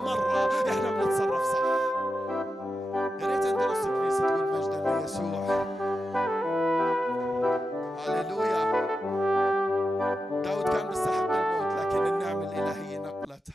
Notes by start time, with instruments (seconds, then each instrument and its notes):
0.00 accordion G2, flugelhorn C5
0.33 accordion C4 D4 G4
0.64 accordion G2, flugelhorn A4
0.98 accordion B3 D4 G4
1.02 flugelhorn G4
1.27 accordion C3, flugelhorn C5
1.62 accordion C4 E4 G4
1.94 accordion G2
2.28 accordion C4 E4 G4
2.59 accordion G2
2.93 accordion B3 D4 G4
3.22 accordion G2, flugelhorn G4
3.56 accordion B3 D4 G4, flugelhorn B4
3.69 flugelhorn A4
3.84 flugelhorn G4
3.88 accordion C3
4.22 accordion C4 E4 G4
4.52 accordion G2
4.85 accordion C4 E4 G4
5.13 accordion G2
5.48 accordion B3 D4 G4
5.78 accordion G2, flugelhorn G4
6.14 accordion B3 D4 G4, flugelhorn B4
6.27 flugelhorn A4
6.42 accordion E3, flugelhorn B4
6.79 accordion B3 E4 G4
7.08 accordion B2
7.42 accordion B3 E4 G4
7.72 accordion D3
8.06 accordion A3 D4 F#4
8.36 accordion A2, flugelhorn A4
8.71 accordion A3 D4 F#4, flugelhorn B4
8.88 flugelhorn A4
9.02 accordion G2, flugelhorn G4
9.34 accordion B3 D4 G4
9.66 accordion G2
9.99 accordion B3 D4 G4
10.30 accordion D3
10.64 accordion A3 D4 F#4
10.88 flugelhorn G4
10.93 accordion A2, flugelhorn F#4
11.28 accordion A3 D4 F#4, flugelhorn A4
11.59 accordion G2, flugelhorn G4
11.93 accordion B3 D4 G4
12.23 accordion G2
12.56 accordion B3 D4 G4
12.87 accordion G2
13.22 accordion B3